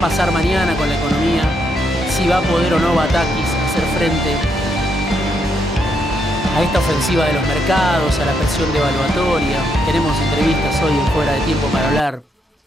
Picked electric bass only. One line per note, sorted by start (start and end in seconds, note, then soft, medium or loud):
0.10 0.35 G1 loud
0.43 0.68 D1 medium
0.76 1.01 G1 medium
1.09 1.34 D1 medium
1.43 1.68 C2 loud
1.76 2.01 C2 medium
2.09 2.34 G1 loud
2.44 2.68 C2 medium
2.76 3.01 E1 loud
3.10 3.34 D1 medium
3.42 3.67 C2 loud
3.77 4.01 D1 loud
4.10 4.34 D1 medium
4.43 4.67 G1 loud
4.77 5.01 G1 loud
5.10 5.34 G1 loud
5.43 5.67 G1 loud
5.77 6.01 D1 loud
6.10 6.34 G1 loud
6.44 6.68 D1 loud
6.76 7.00 C2 loud
7.09 7.33 C2 loud
7.43 7.67 G1 loud
7.75 8.00 C2 loud
8.09 8.33 C#2 medium
8.43 8.67 D1 loud
8.75 8.99 C2 medium
9.08 9.32 D1 loud
9.41 9.66 D1 loud
9.75 9.99 G1 loud
10.08 10.32 G1 loud
10.40 10.65 G1 loud
10.73 10.98 C#2 loud
11.07 11.32 D1 loud
11.40 11.65 G1 loud
11.74 11.98 D1 loud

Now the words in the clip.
pasar mañana con la economía, si va a poder o no Batakis hacer frente a esta ofensiva de los mercados, a la presión devaluatoria. Tenemos entrevistas hoy en Fuera de Tiempo para hablar